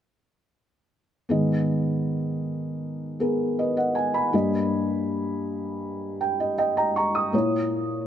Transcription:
0, 0, Header, 1, 2, 480
1, 0, Start_track
1, 0, Tempo, 754717
1, 829, Time_signature, 4, 2, 24, 8
1, 5126, End_track
2, 0, Start_track
2, 0, Title_t, "Felt piano"
2, 0, Program_c, 0, 0
2, 820, Note_on_c, 0, 59, 43
2, 826, Note_on_c, 0, 51, 42
2, 826, Note_on_c, 0, 68, 39
2, 827, Note_on_c, 0, 44, 44
2, 833, Note_on_c, 0, 75, 44
2, 955, Control_c, 0, 64, 127
2, 2008, Note_off_c, 0, 59, 0
2, 2011, Note_off_c, 0, 68, 0
2, 2015, Note_off_c, 0, 75, 0
2, 2034, Note_on_c, 0, 59, 34
2, 2036, Note_on_c, 0, 68, 35
2, 2041, Note_on_c, 0, 70, 37
2, 2279, Note_off_c, 0, 70, 0
2, 2282, Note_on_c, 0, 75, 40
2, 2286, Note_on_c, 0, 71, 35
2, 2389, Note_off_c, 0, 75, 0
2, 2396, Note_off_c, 0, 71, 0
2, 2397, Note_on_c, 0, 78, 41
2, 2399, Note_on_c, 0, 75, 34
2, 2511, Note_off_c, 0, 78, 0
2, 2512, Note_off_c, 0, 75, 0
2, 2512, Note_on_c, 0, 80, 46
2, 2628, Note_off_c, 0, 80, 0
2, 2634, Note_on_c, 0, 83, 43
2, 2639, Note_on_c, 0, 80, 33
2, 2729, Note_off_c, 0, 44, 0
2, 2729, Note_off_c, 0, 51, 0
2, 2752, Note_on_c, 0, 58, 43
2, 2754, Note_off_c, 0, 59, 0
2, 2755, Note_off_c, 0, 68, 0
2, 2756, Note_on_c, 0, 43, 43
2, 2756, Note_on_c, 0, 55, 44
2, 2757, Note_on_c, 0, 67, 42
2, 2762, Control_c, 0, 64, 0
2, 2764, Note_on_c, 0, 75, 49
2, 2862, Note_off_c, 0, 83, 0
2, 2864, Note_off_c, 0, 80, 0
2, 2877, Control_c, 0, 64, 127
2, 3930, Note_off_c, 0, 75, 0
2, 3948, Note_on_c, 0, 79, 45
2, 4071, Note_on_c, 0, 75, 40
2, 4160, Note_off_c, 0, 58, 0
2, 4163, Note_off_c, 0, 67, 0
2, 4170, Note_off_c, 0, 79, 0
2, 4178, Note_off_c, 0, 75, 0
2, 4187, Note_on_c, 0, 75, 52
2, 4187, Note_on_c, 0, 79, 45
2, 4296, Note_off_c, 0, 75, 0
2, 4300, Note_off_c, 0, 79, 0
2, 4306, Note_on_c, 0, 75, 48
2, 4306, Note_on_c, 0, 82, 48
2, 4309, Note_on_c, 0, 79, 38
2, 4419, Note_off_c, 0, 82, 0
2, 4421, Note_off_c, 0, 79, 0
2, 4427, Note_on_c, 0, 85, 46
2, 4433, Note_on_c, 0, 82, 41
2, 4540, Note_off_c, 0, 85, 0
2, 4543, Note_off_c, 0, 82, 0
2, 4547, Note_on_c, 0, 87, 41
2, 4639, Note_off_c, 0, 43, 0
2, 4639, Note_off_c, 0, 55, 0
2, 4639, Note_off_c, 0, 75, 0
2, 4659, Note_on_c, 0, 58, 43
2, 4666, Note_on_c, 0, 46, 44
2, 4666, Note_on_c, 0, 64, 43
2, 4671, Note_on_c, 0, 73, 46
2, 4673, Control_c, 0, 64, 0
2, 4773, Note_off_c, 0, 87, 0
2, 4797, Control_c, 0, 64, 127
2, 5126, Note_off_c, 0, 46, 0
2, 5126, Note_off_c, 0, 58, 0
2, 5126, Note_off_c, 0, 64, 0
2, 5126, Note_off_c, 0, 73, 0
2, 5126, End_track
0, 0, End_of_file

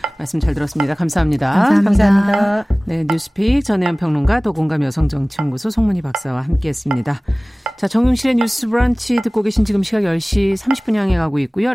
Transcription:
0, 0, Header, 1, 2, 480
1, 0, Start_track
1, 0, Tempo, 762389
1, 756, Time_signature, 3, 2, 24, 8
1, 7094, End_track
2, 0, Start_track
2, 0, Title_t, "Bombo"
2, 26, Note_on_c, 9, 37, 64
2, 89, Note_off_c, 9, 37, 0
2, 152, Note_on_c, 9, 37, 20
2, 215, Note_off_c, 9, 37, 0
2, 267, Note_on_c, 9, 37, 19
2, 267, Note_on_c, 9, 43, 67
2, 330, Note_off_c, 9, 37, 0
2, 330, Note_off_c, 9, 43, 0
2, 504, Note_on_c, 9, 37, 66
2, 567, Note_off_c, 9, 37, 0
2, 745, Note_on_c, 9, 43, 57
2, 807, Note_off_c, 9, 43, 0
2, 873, Note_on_c, 9, 37, 18
2, 936, Note_off_c, 9, 37, 0
2, 1228, Note_on_c, 9, 37, 22
2, 1228, Note_on_c, 9, 43, 69
2, 1291, Note_off_c, 9, 37, 0
2, 1291, Note_off_c, 9, 43, 0
2, 1472, Note_on_c, 9, 37, 66
2, 1535, Note_off_c, 9, 37, 0
2, 1586, Note_on_c, 9, 37, 20
2, 1649, Note_off_c, 9, 37, 0
2, 1702, Note_on_c, 9, 37, 20
2, 1702, Note_on_c, 9, 43, 69
2, 1765, Note_off_c, 9, 37, 0
2, 1765, Note_off_c, 9, 43, 0
2, 1949, Note_on_c, 9, 37, 68
2, 2012, Note_off_c, 9, 37, 0
2, 2189, Note_on_c, 9, 43, 61
2, 2252, Note_off_c, 9, 43, 0
2, 2306, Note_on_c, 9, 37, 20
2, 2369, Note_off_c, 9, 37, 0
2, 2430, Note_on_c, 9, 37, 64
2, 2493, Note_off_c, 9, 37, 0
2, 2673, Note_on_c, 9, 37, 20
2, 2673, Note_on_c, 9, 43, 71
2, 2736, Note_off_c, 9, 37, 0
2, 2736, Note_off_c, 9, 43, 0
2, 3030, Note_on_c, 9, 37, 19
2, 3093, Note_off_c, 9, 37, 0
2, 3150, Note_on_c, 9, 37, 18
2, 3150, Note_on_c, 9, 43, 60
2, 3213, Note_off_c, 9, 37, 0
2, 3213, Note_off_c, 9, 43, 0
2, 3392, Note_on_c, 9, 37, 58
2, 3455, Note_off_c, 9, 37, 0
2, 3635, Note_on_c, 9, 43, 49
2, 3698, Note_off_c, 9, 43, 0
2, 3870, Note_on_c, 9, 37, 58
2, 3932, Note_off_c, 9, 37, 0
2, 4107, Note_on_c, 9, 43, 62
2, 4170, Note_off_c, 9, 43, 0
2, 4350, Note_on_c, 9, 37, 58
2, 4413, Note_off_c, 9, 37, 0
2, 4467, Note_on_c, 9, 37, 18
2, 4530, Note_off_c, 9, 37, 0
2, 4585, Note_on_c, 9, 43, 58
2, 4648, Note_off_c, 9, 43, 0
2, 4823, Note_on_c, 9, 37, 58
2, 4886, Note_off_c, 9, 37, 0
2, 5062, Note_on_c, 9, 43, 55
2, 5125, Note_off_c, 9, 43, 0
2, 5181, Note_on_c, 9, 37, 18
2, 5244, Note_off_c, 9, 37, 0
2, 5296, Note_on_c, 9, 37, 61
2, 5359, Note_off_c, 9, 37, 0
2, 5541, Note_on_c, 9, 37, 22
2, 5541, Note_on_c, 9, 43, 66
2, 5604, Note_off_c, 9, 37, 0
2, 5604, Note_off_c, 9, 43, 0
2, 5778, Note_on_c, 9, 37, 59
2, 5841, Note_off_c, 9, 37, 0
2, 5903, Note_on_c, 9, 37, 20
2, 5966, Note_off_c, 9, 37, 0
2, 6021, Note_on_c, 9, 37, 19
2, 6021, Note_on_c, 9, 43, 62
2, 6084, Note_off_c, 9, 37, 0
2, 6084, Note_off_c, 9, 43, 0
2, 6499, Note_on_c, 9, 43, 61
2, 6562, Note_off_c, 9, 43, 0
2, 6622, Note_on_c, 9, 37, 21
2, 6685, Note_off_c, 9, 37, 0
2, 6741, Note_on_c, 9, 37, 70
2, 6804, Note_off_c, 9, 37, 0
2, 6985, Note_on_c, 9, 37, 20
2, 6985, Note_on_c, 9, 43, 68
2, 7048, Note_off_c, 9, 37, 0
2, 7048, Note_off_c, 9, 43, 0
2, 7094, End_track
0, 0, End_of_file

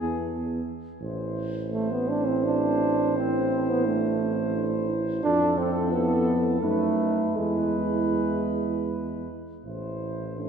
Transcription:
0, 0, Header, 1, 6, 480
1, 0, Start_track
1, 0, Key_signature, 0, "minor"
1, 0, Tempo, 797872
1, 598, Time_signature, 3, 2, 24, 8
1, 598, Tempo, 721154
1, 2038, Tempo, 692042
1, 4438, Tempo, 750000
1, 6914, End_track
2, 0, Start_track
2, 0, Title_t, "Trumpet section"
2, 0, Program_c, 0, 61
2, 0, Note_on_c, 0, 68, 73
2, 122, Note_off_c, 0, 68, 0
2, 609, Note_on_c, 0, 72, 65
2, 3459, Note_off_c, 0, 72, 0
2, 3489, Note_on_c, 0, 69, 73
2, 4415, Note_off_c, 0, 69, 0
2, 4438, Note_on_c, 0, 71, 58
2, 4912, Note_off_c, 0, 71, 0
2, 4920, Note_on_c, 0, 71, 60
2, 6140, Note_off_c, 0, 71, 0
2, 6371, Note_on_c, 0, 72, 46
2, 6811, Note_off_c, 0, 72, 0
2, 6841, Note_on_c, 0, 72, 51
2, 6914, Note_off_c, 0, 72, 0
2, 6914, End_track
3, 0, Start_track
3, 0, Title_t, "French horn section"
3, 0, Program_c, 1, 60
3, 0, Note_on_c, 1, 64, 68
3, 369, Note_off_c, 1, 64, 0
3, 603, Note_on_c, 1, 64, 63
3, 3456, Note_off_c, 1, 64, 0
3, 3489, Note_on_c, 1, 64, 66
3, 4415, Note_off_c, 1, 64, 0
3, 4444, Note_on_c, 1, 63, 58
3, 4909, Note_off_c, 1, 63, 0
3, 4919, Note_on_c, 1, 64, 62
3, 6165, Note_off_c, 1, 64, 0
3, 6372, Note_on_c, 1, 64, 46
3, 6812, Note_off_c, 1, 64, 0
3, 6835, Note_on_c, 1, 64, 54
3, 6914, Note_off_c, 1, 64, 0
3, 6914, End_track
4, 0, Start_track
4, 0, Title_t, "Euphonium"
4, 0, Program_c, 2, 58
4, 0, Note_on_c, 2, 59, 60
4, 369, Note_off_c, 2, 59, 0
4, 1088, Note_on_c, 2, 60, 65
4, 2015, Note_off_c, 2, 60, 0
4, 2044, Note_on_c, 2, 64, 69
4, 2532, Note_on_c, 2, 62, 59
4, 2542, Note_off_c, 2, 64, 0
4, 2770, Note_on_c, 2, 60, 62
4, 2780, Note_off_c, 2, 62, 0
4, 3002, Note_on_c, 2, 62, 62
4, 3013, Note_off_c, 2, 60, 0
4, 3239, Note_on_c, 2, 64, 67
4, 3249, Note_off_c, 2, 62, 0
4, 3478, Note_off_c, 2, 64, 0
4, 3482, Note_on_c, 2, 65, 74
4, 3953, Note_on_c, 2, 64, 67
4, 3963, Note_off_c, 2, 65, 0
4, 4443, Note_on_c, 2, 63, 62
4, 4453, Note_off_c, 2, 64, 0
4, 4814, Note_off_c, 2, 63, 0
4, 4923, Note_on_c, 2, 64, 65
4, 6114, Note_off_c, 2, 64, 0
4, 6841, Note_on_c, 2, 62, 53
4, 6914, Note_off_c, 2, 62, 0
4, 6914, End_track
5, 0, Start_track
5, 0, Title_t, "Trombone"
5, 0, Program_c, 3, 57
5, 0, Note_on_c, 3, 52, 62
5, 368, Note_off_c, 3, 52, 0
5, 1083, Note_on_c, 3, 57, 74
5, 1209, Note_on_c, 3, 59, 67
5, 1219, Note_off_c, 3, 57, 0
5, 1325, Note_on_c, 3, 62, 76
5, 1335, Note_off_c, 3, 59, 0
5, 1447, Note_on_c, 3, 60, 74
5, 1457, Note_off_c, 3, 62, 0
5, 1564, Note_on_c, 3, 62, 89
5, 1574, Note_off_c, 3, 60, 0
5, 2046, Note_on_c, 3, 60, 74
5, 2057, Note_off_c, 3, 62, 0
5, 2412, Note_on_c, 3, 59, 76
5, 2423, Note_off_c, 3, 60, 0
5, 2532, Note_on_c, 3, 57, 72
5, 2542, Note_off_c, 3, 59, 0
5, 3246, Note_off_c, 3, 57, 0
5, 3481, Note_on_c, 3, 62, 101
5, 3719, Note_on_c, 3, 60, 80
5, 3729, Note_off_c, 3, 62, 0
5, 3951, Note_on_c, 3, 59, 82
5, 3962, Note_off_c, 3, 60, 0
5, 4431, Note_off_c, 3, 59, 0
5, 4435, Note_on_c, 3, 57, 80
5, 4912, Note_on_c, 3, 56, 68
5, 4922, Note_off_c, 3, 57, 0
5, 6133, Note_off_c, 3, 56, 0
5, 6841, Note_on_c, 3, 57, 59
5, 6914, Note_off_c, 3, 57, 0
5, 6914, End_track
6, 0, Start_track
6, 0, Title_t, "Tuba"
6, 0, Program_c, 4, 58
6, 0, Note_on_c, 4, 40, 71
6, 369, Note_off_c, 4, 40, 0
6, 603, Note_on_c, 4, 33, 63
6, 3456, Note_off_c, 4, 33, 0
6, 3486, Note_on_c, 4, 41, 62
6, 4414, Note_off_c, 4, 41, 0
6, 4443, Note_on_c, 4, 42, 61
6, 4812, Note_off_c, 4, 42, 0
6, 4921, Note_on_c, 4, 40, 58
6, 6140, Note_off_c, 4, 40, 0
6, 6376, Note_on_c, 4, 33, 48
6, 6914, Note_off_c, 4, 33, 0
6, 6914, End_track
0, 0, End_of_file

